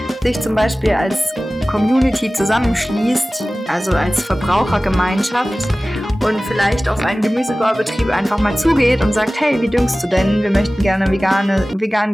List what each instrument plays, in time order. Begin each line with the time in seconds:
0.09 lead electric guitar C5, muted clean electric guitar stroke, snare, clap
0.22 upright bass G2, clean electric guitar C4, muted clean electric guitar stroke, kick, closed hi-hat
0.33 upright bass A#1, clav D#3 A#3 D4, clean electric guitar G3 A#3 D#4 A#4, lead electric guitar D#5, open hi-hat
0.48 upright bass B1, clean electric guitar A#3 D#4 A#4, closed hi-hat
0.60 upright bass C2, clav C3, clean electric guitar C4, closed hi-hat
0.73 closed hi-hat
0.85 clav D#3 A#3 D4, clean electric guitar A#3 D#4 G4, muted clean electric guitar stroke, kick, closed hi-hat
0.99 clean electric guitar A#3, clav A#3 D4, muted upright bass stroke, closed hi-hat
1.10 clean electric guitar C4, lead electric guitar D#5, muted clean electric guitar stroke, snare, clap
1.24 muted clean electric guitar stroke, closed hi-hat
1.36 clav D#3 A#3 D4, clean electric guitar A#3 D#4 G4, lead electric guitar C5, muted upright bass stroke, closed hi-hat
1.50 upright bass D#2, clean electric guitar A#3, muted clean electric guitar stroke, closed hi-hat
1.61 upright bass G2, clav C3, lead electric guitar D#5, muted clean electric guitar stroke, kick, closed hi-hat
1.76 clav D#3 A#3 D4, clean electric guitar A#3 D#4 G4, lead electric guitar G5, closed hi-hat
1.88 clav A#3 D4, clean electric guitar C4, muted clean electric guitar stroke, closed hi-hat
1.95 lead electric guitar F5
2.01 upright bass D#2, muted clean electric guitar stroke, kick, closed hi-hat
2.12 lead electric guitar D#5, muted clean electric guitar stroke, snare, clap
2.26 clean electric guitar A#3, muted clean electric guitar stroke, closed hi-hat
2.37 upright bass G2, clav D#3 A#3 D4, clean electric guitar G3 A#3 D#4 A#4, lead electric guitar G5, open hi-hat
2.51 upright bass E1, clean electric guitar A#3 D#4 A#4, closed hi-hat
2.63 upright bass F1, clav F3, clean electric guitar F3, lead electric guitar F5, kick, closed hi-hat
2.78 lead electric guitar D#5, closed hi-hat
2.88 clav G3 G#3 D#4, clean electric guitar G#3 D#4 G4, muted clean electric guitar stroke, closed hi-hat
2.97 lead electric guitar F5
3.03 clean electric guitar G#3, clav G#3 D#4, muted upright bass stroke, closed hi-hat
3.14 clean electric guitar C4, muted clean electric guitar stroke, snare, clap
3.28 lead electric guitar D#5, muted clean electric guitar stroke, closed hi-hat
3.40 clav G3 G#3 D#4, clean electric guitar G#3 D#4 G4, closed hi-hat
3.48 lead electric guitar C5
3.54 clean electric guitar A#3, muted clean electric guitar stroke, closed hi-hat
3.66 clav F3, lead electric guitar D#5, muted clean electric guitar stroke, closed hi-hat
3.79 clav G3 G#3 D#4, muted clean electric guitar stroke, closed hi-hat
3.91 upright bass G#1, clean electric guitar G#3 A#3 D#4 G4, lead electric guitar C5, kick, closed hi-hat
4.04 muted clean electric guitar stroke, closed hi-hat
4.16 lead electric guitar A#4, muted clean electric guitar stroke, snare, clap
4.30 upright bass C2, clav G3 G#3 D#4, clean electric guitar C4, muted clean electric guitar stroke, kick, closed hi-hat
4.41 upright bass D#1, clav F3, clean electric guitar G#3 D#4 G#4, lead electric guitar G#4, open hi-hat
4.55 upright bass E1, clav G3 G#3 D#4, clean electric guitar G#3 D#4 G#4, closed hi-hat
4.67 upright bass F1, clean electric guitar F3, clav F3, lead electric guitar A#4, closed hi-hat
4.82 closed hi-hat
4.92 clav G3 G#3 D#4, clean electric guitar G#3 D#4 G4, lead electric guitar G#4, muted clean electric guitar stroke, kick, closed hi-hat
5.07 clean electric guitar G#3, clav G#3 D#4, muted upright bass stroke, closed hi-hat
5.17 clean electric guitar C4, lead electric guitar A#4, muted clean electric guitar stroke, snare, clap
5.32 lead electric guitar G#4, muted clean electric guitar stroke, closed hi-hat
5.44 clav G3 G#3 D#4, clean electric guitar G#3 D#4 G4, muted upright bass stroke, closed hi-hat
5.52 lead electric guitar C5
5.57 upright bass G#1, clean electric guitar A#3, muted clean electric guitar stroke, closed hi-hat
5.69 upright bass C2, clav F3, lead electric guitar G#4, muted clean electric guitar stroke, kick, closed hi-hat
5.83 clav G3 G#3 D#4, lead electric guitar F4, muted clean electric guitar stroke, closed hi-hat
5.95 clean electric guitar G#3 A#3 D#4 G4, clav G#3 D#4, closed hi-hat
6.03 lead electric guitar G#4
6.08 upright bass G#1, muted clean electric guitar stroke, kick, closed hi-hat
6.20 clav F3, lead electric guitar A#4, muted clean electric guitar stroke, snare, clap
6.34 clav G3 G#3 D#4, clean electric guitar C4, muted clean electric guitar stroke, closed hi-hat
6.38 lead electric guitar B4
6.45 upright bass C2, clean electric guitar G#3 D#4 G#4, clav G#3 D#4, open hi-hat
6.55 clean electric guitar G#4, lead electric guitar C5
6.60 upright bass B1, clean electric guitar G#3 D#4, closed hi-hat
6.71 upright bass C2, clav C3, clean electric guitar C4, kick, closed hi-hat
6.86 closed hi-hat
6.97 clav D#3 A#3 D4, clean electric guitar A#3 D#4 G4, muted clean electric guitar stroke, closed hi-hat
7.11 clav A#3 D4, clean electric guitar A#3, muted upright bass stroke, closed hi-hat
7.23 clean electric guitar C4, lead electric guitar D#5, muted clean electric guitar stroke, snare, clap
7.36 lead electric guitar G5, muted clean electric guitar stroke, closed hi-hat
7.48 clav D#3 A#3 D4, clean electric guitar A#3 D#4 G4, closed hi-hat
7.61 clean electric guitar A#3, lead electric guitar F5, muted clean electric guitar stroke, closed hi-hat
7.74 clav C3, lead electric guitar D#5, muted clean electric guitar stroke, closed hi-hat
7.87 clav D#3 A#3 D4, lead electric guitar B4, muted clean electric guitar stroke, closed hi-hat
7.99 upright bass D#2, clean electric guitar A#3 D#4 G4, kick, closed hi-hat
8.13 lead electric guitar A#4, muted clean electric guitar stroke, closed hi-hat
8.25 muted clean electric guitar stroke, snare, clap
8.38 upright bass G2, clean electric guitar C4, lead electric guitar C5, muted clean electric guitar stroke, kick, closed hi-hat
8.50 upright bass A#1, clav D#3 A#3 D4, clean electric guitar G3 A#3 D#4 A#4, lead electric guitar D#5, open hi-hat
8.63 upright bass B1, clean electric guitar A#3 D#4 A#4, lead electric guitar B4, closed hi-hat
8.76 upright bass C2, clav C3, clean electric guitar C4, lead electric guitar A#4, closed hi-hat
8.90 closed hi-hat
9.01 clav D#3 A#3 D4, clean electric guitar A#3 D#4 G4, lead electric guitar C5, muted clean electric guitar stroke, kick, closed hi-hat
9.14 clav A#3 D4, clean electric guitar A#3, lead electric guitar A#4, muted upright bass stroke, closed hi-hat
9.27 clean electric guitar C4, muted clean electric guitar stroke, snare, clap
9.40 muted clean electric guitar stroke, closed hi-hat
9.52 clav D#3 A#3 D4, clean electric guitar A#3 D#4 G4, muted upright bass stroke, snare, closed hi-hat
9.66 upright bass D#2, clean electric guitar A#3, muted clean electric guitar stroke, closed hi-hat
9.77 upright bass C2, clean electric guitar A#3 D#4 G4, lead electric guitar G5, kick, snare, crash
9.94 lead electric guitar F5
10.11 lead electric guitar D#5
10.17 upright bass C2, clav D#3 A#3, clean electric guitar A#3 D#4 G4, kick, snare
10.28 lead electric guitar C5
10.45 lead electric guitar A#4
10.54 upright bass C2, clav D#3 A#3, clean electric guitar A#3 D#4 A#4, kick, snare, crash
10.80 upright bass A#1, clav A#2, clean electric guitar A#3, kick, closed hi-hat
10.94 closed hi-hat
11.05 clav C#3 G#3 C4, clean electric guitar C#4 G#4 C5, muted clean electric guitar stroke, kick, closed hi-hat
11.19 clav G#3 C4, clean electric guitar G#3, muted upright bass stroke, closed hi-hat
11.31 clean electric guitar C4, lead electric guitar G#4, snare
11.44 muted clean electric guitar stroke, closed hi-hat
11.56 clav C#3 G#3 C4, clean electric guitar C#4 G#4 C5, kick, snare, open hi-hat
11.69 lead electric guitar C5, muted clean electric guitar stroke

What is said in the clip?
sich zum Beispiel als Community zusammenschließt, also als Verbrauchergemeinschaft und vielleicht auf einen Gemüsebaubetrieb einfach mal zugeht und sagt, hey, wie düngst du denn? Wir möchten gerne vegane, vegan